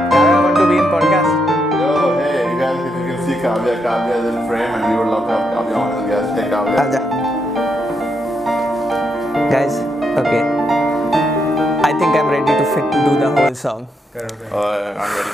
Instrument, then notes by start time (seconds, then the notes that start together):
grand piano
Already playing: F2 F6
0.11 G2 C5 C6
0.33 G2 D5 D6
0.56 G2 D#5 D#6
0.78 G2 D5 D6
1.01 D#3 C5 C6
1.24 D#3 A#4 A#5
1.48 D#3 A4 A5
1.71 D#3 G4 G5
1.96 F3 D5 D6
2.20 F3
2.44 F3 C5 C6
2.69 F3
2.94 F3
3.18 F3
3.43 F3
3.66 F3
3.90 A#3 A#4 D5 G5
4.03 A#3
4.15 F4
4.26 D4
4.36 A#3 F5
4.48 A#3 G5
4.60 F4 A#5
4.71 D4 A5
4.83 A#3 D5 F5 A#5
4.95 A#3
5.07 F4
5.19 D4
5.29 A#3 A#4 D5 G5
5.42 A#3
5.52 F4
5.65 D4
5.75 C3 A4 C5 F5
5.87 C4
5.98 D#4
6.09 A3
6.20 C3 G5
6.31 C4 F5
6.42 D#4 D#5
6.56 A3
6.66 C3 A4 C5 F5
6.79 C4
6.90 D#4
7.01 A3
7.11 C3 A5
7.19 C4 G5
7.24 A5
7.34 D#4
7.45 A3
7.55 A#3 A#4 D5 G5
7.67 A#3
7.78 F4
7.89 D4
8.00 A#3 A#4 D5 F5
8.12 A#3
8.25 F4
8.35 D4
8.46 A#3 D5 F5 A#5
8.58 A#3
8.69 F4
8.80 D4
8.90 A#3 A#4 D5 G5
9.02 A#3
9.14 F4
9.25 D4
9.34 D3 A#4 D5 F5
9.48 D4
9.59 F4
9.70 A#3
9.81 D3
9.93 D4
10.02 F4 D#5
10.14 A#3
10.25 D3 A#4 D5 F5
10.37 D4
10.48 F4
10.58 A#3 A5
10.69 D3 D5 F5 A#5
10.81 D4
10.92 F4
11.03 A#3
11.13 D#3 D#5 A5
11.25 A#3
11.36 G4
11.46 D#4
11.57 D#3 A#4 D#5 G5
11.68 A#3
11.79 G4 A5
11.91 D#4 A#5
12.01 A3 G5 A5 C6
12.14 A3
12.26 G4
12.37 D#4
12.47 A3 C5 D#5 A5
12.59 A3
12.71 G4
12.82 D#4
12.92 D3 G5
13.04 A3
13.15 F4
13.26 D4
13.37 D3 A4 D5 F5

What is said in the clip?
Kavya, I want to be in podcast yo, hey, you guys, if you can see Kavya, Kavya is in frame, and we would love to have Kavya on as a guest. Hey, Kavya. आजा guys okay I think I'm ready to fit, do the whole song करो करो। Uh, I'm ready